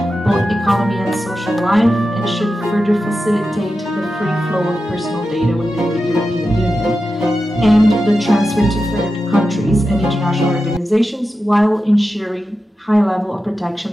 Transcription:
Already playing: F2 F3 B3 F5
0.11 F4 F#5
0.31 B3 F4 G#4 G#5
0.49 B3
0.67 A#2 A#4
0.87 F#3
1.06 A#3 D#4 F#4 A#5
1.27 D#4 B4
1.46 D#4 F#4 C#5 A#5
1.66 A#3
1.84 A#2 D5
2.03 F3
2.22 A#3 F4 G#4 A#5
2.41 F4 G#4
2.61 F4 G#4 A#5
2.83 A#3
3.01 D#3 F4
3.21 A#3
3.42 D#4 A#5
3.63 F#4
3.83 D#4 A#4 A#5
4.03 D#4 F4
4.22 D#3 F#4
4.43 A#3
4.63 D#4 G#4 A#5
4.84 F#4
5.04 D#4 A#4 A#5
5.25 D#4 A#4
5.42 A#1 A#2 F3 F4
5.59 A#3 C#5
5.78 F3 C#4 F4 A#4
5.96 F4 D#5
6.14 F3 C#4 F4 A#4
6.33 A#3
6.48 A1 A2 D#4 F5
6.67 C4
6.84 F3 D#4 F4 C5
7.03 F4
7.21 F3 D#4 F4 C5 F#5
7.39 C4
7.55 A#1 A#2 F3 C#4 F5
7.73 A#3
7.91 F3 C#4 F4 A#4
8.09 F4
8.27 F3 C#4 F4 A#4 G#5
8.44 A#3
8.62 A#1 A#2 A#5
8.79 F3
8.97 F3 C#4 F4 A#4
9.15 F4
9.33 F3 C#4 F4 A#4
9.51 A#3
9.68 C#2 C#3 F3 C#4
9.85 C#4 F5
10.03 F3 C#4 F4 G#4
10.21 G#4 F#5
10.39 F3 C#4 F4 G#4
10.57 C#4

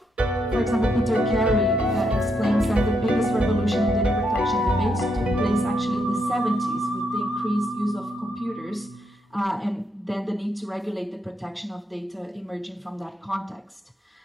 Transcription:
0.18 B2 F#4 A4 B4 D5 F#5, bombo low
0.51 A3 D4 F#4 B4 D5 F#5, bombo low
0.67 F#4 B4 F#5
0.83 B2 F#4 B4 D5 F#5, bombo low
1.09 F#5
1.14 A3 D4 F#4 B4 D5 E5 F#5, bombo rim
1.30 F#4 B4 F#5, bombo low
1.45 B2 E4 A4 B4 C#5 E5, bombo low
1.78 A3 C#4 E4 A4 C#5 E5 F#5, bombo rim, bombo low
1.94 E4 A4 E5
2.10 B2 E4 A4 C#5 D5 E5, bombo low
2.17 C#5
2.44 A3 C#4 E4 A4 C#5 E5, bombo rim
2.60 E4 A4 E5, bombo low
2.76 B2 B4 D5 F#5, bombo low
3.08 B3 D4 F#4 B4 D5 F#5, bombo rim
3.24 D5 F#5
3.40 F#2 B4 D5 F#5, bombo low
3.72 B3 D4 F#4 B4 D5 E5 F#5, bombo rim
3.87 D5 F#5, bombo low
4.04 B2 B4 D5 F#5, bombo low
4.23 A5
4.36 B3 D4 F#4 B4 D5 F#5 B5, bombo rim, bombo low
4.53 D5 F#5
4.67 F#2 B4 D5 F#5, bombo low
4.99 B3 D4 F#4 B4 D5 F#5, bombo rim
5.16 D5 F#5, bombo low
5.20 B2
5.25 F#3 B4
5.30 B3 D6, bombo low
5.35 F#4 D5
5.39 D5
5.45 F#5 B5

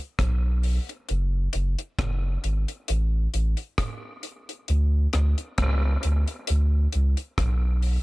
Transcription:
0.19 B1, kick, cross-stick, closed hi-hat
0.63 open hi-hat
0.89 closed hi-hat
1.09 F#1, closed hi-hat
1.53 F#1, closed hi-hat
1.79 closed hi-hat
1.99 F#1, kick, cross-stick, closed hi-hat
2.44 G#1, closed hi-hat
2.68 closed hi-hat
2.88 A1, closed hi-hat
3.34 A1, closed hi-hat
3.57 closed hi-hat
3.78 kick, cross-stick, closed hi-hat
4.23 closed hi-hat
4.49 closed hi-hat
4.68 D2, closed hi-hat
5.13 D2, cross-stick, closed hi-hat
5.38 closed hi-hat
5.58 C#2, kick, cross-stick, closed hi-hat
6.03 D2, closed hi-hat
6.28 closed hi-hat
6.47 D2, closed hi-hat
6.93 C#2, closed hi-hat
7.17 closed hi-hat
7.38 B1, kick, cross-stick, closed hi-hat
7.82 open hi-hat

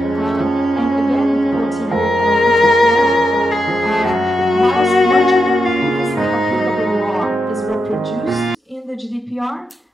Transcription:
Already playing: F2 C#4
0.04 G#3
0.40 F3
0.76 C#4
1.14 G#3
1.52 F3
1.91 F2 A#4
2.27 G#3
2.63 F3
2.98 C#4
3.32 G#3
3.51 G#4
3.68 F3
4.04 F#2 F#4
4.39 F#3
4.76 A#3
5.11 C#4
5.46 A#3
5.65 F4
5.82 C#3
6.17 G#2 D#4
6.52 F#3
6.87 G#3
7.22 C4
7.58 G#3
7.93 D#3
8.27 A#2 F4

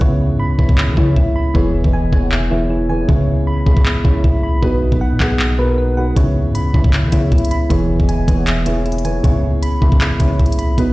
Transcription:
0.00 C#2 C#3 B3 E4 C#5, kick
0.30 G#2
0.40 B5
0.45 C#2
0.58 C#2 C#3 B3 E4 C#5 B5, kick
0.69 C#2, kick
0.78 clap
0.88 E3
0.97 C#3 B3 E4 C#5, kick
1.16 C#2 E4, kick
1.36 B5
1.54 E1 E3 B3 G#4 C#5, kick
1.84 E1 E3 B3 G#4 D#5, kick
1.93 G#5
2.12 E1 E3 B3 G#4 C#5 G#5, kick
2.23 F#5
2.32 E5, clap
2.50 E3 B3 E4 G#4 C#5
2.70 E4 C#5
2.89 E3 B3 G#4 C#5 G#5
3.08 C#2 C#3 B3 E4 C#5, kick
3.47 B5
3.66 C#2 C#3 B3 E4 G#4 B5, kick
3.77 C#2, kick
3.86 clap
4.04 C#2 C#3 B3 E4 C#5, kick
4.24 C#2 E4, kick
4.43 B5
4.54 B1
4.62 B1 B2 F#3 B3 D#4 B4, kick
4.91 B1 B2 F#3 D#4 B4, kick
5.01 F#5
5.11 B2
5.20 B1 B2 F#3 D#4 G#4 F#5, kick, clap
5.39 clap
5.58 B2 F#3 D#4 A#4 B4
5.78 B4
5.97 B2 F#3 D#4 B4 F#5
6.15 C#2 C#3 B3 E4 C#5, kick, closed hi-hat
6.46 G#2
6.55 B5, closed hi-hat
6.60 C#2
6.73 C#2 C#3 B3 E4 C#5 B5, kick
6.84 C#2, kick
6.93 clap, closed hi-hat
7.04 E3
7.12 C#3 B3 E4 C#5, kick, closed hi-hat
7.32 C#2 E4, kick, closed hi-hat
7.38 closed hi-hat
7.45 closed hi-hat
7.51 B5, closed hi-hat
7.69 E1 E3 B3 G#4 C#5, kick, closed hi-hat
8.00 E1 E3 B3 G#4 D#5, kick
8.09 G#5, closed hi-hat
8.27 E1 E3 B3 G#4 C#5 G#5, kick, closed hi-hat
8.38 F#5
8.47 E5, clap, closed hi-hat
8.66 E3 B3 E4 G#4 C#5, closed hi-hat
8.85 E4 C#5, closed hi-hat
8.92 closed hi-hat
8.98 closed hi-hat
9.05 E3 B3 G#4 C#5 G#5, closed hi-hat
9.23 C#2 C#3 B3 E4 C#5, kick, closed hi-hat
9.63 B5, closed hi-hat
9.81 C#2 C#3 B3 E4 G#4 B5, kick
9.92 C#2, kick
10.01 clap, closed hi-hat
10.19 C#2 C#3 B3 E4 C#5, kick, closed hi-hat
10.39 C#2 E4, kick, closed hi-hat
10.46 closed hi-hat
10.52 closed hi-hat
10.59 B5, closed hi-hat
10.69 B1
10.77 B1 B2 F#3 B3 D#4 B4, kick, closed hi-hat

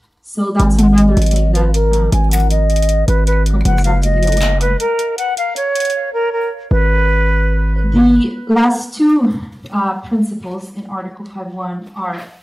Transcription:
0.60 G#1 G#5, closed hi-hat
0.78 F#5, closed hi-hat
0.98 D#5, closed hi-hat
1.17 G#1, closed hi-hat
1.22 closed hi-hat
1.26 closed hi-hat
1.31 closed hi-hat
1.36 closed hi-hat
1.55 B4, closed hi-hat
1.74 A#4, closed hi-hat
1.93 closed hi-hat
2.12 G#1 G#5, closed hi-hat
2.31 F#5, closed hi-hat
2.51 D#5, closed hi-hat
2.70 closed hi-hat
2.76 closed hi-hat
2.82 closed hi-hat
2.89 closed hi-hat
3.08 G#1 B4, closed hi-hat
3.26 B4, closed hi-hat
3.46 closed hi-hat
3.65 F#1 F#5, closed hi-hat
3.84 F5, closed hi-hat
4.03 D#5, closed hi-hat
4.23 closed hi-hat
4.27 closed hi-hat
4.32 closed hi-hat
4.37 closed hi-hat
4.42 clap, closed hi-hat
4.61 B4, closed hi-hat
4.80 A#4, closed hi-hat
4.99 closed hi-hat
5.18 F#5, closed hi-hat
5.37 F5, closed hi-hat
5.56 C#5, closed hi-hat
5.75 closed hi-hat
5.80 closed hi-hat
5.85 closed hi-hat
5.90 closed hi-hat
6.13 A#4
6.33 A#4
6.71 G#1 B4

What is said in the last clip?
So that's another thing that uh, um, companies have to be aware of. The last two uh, principles in Article 5.1 are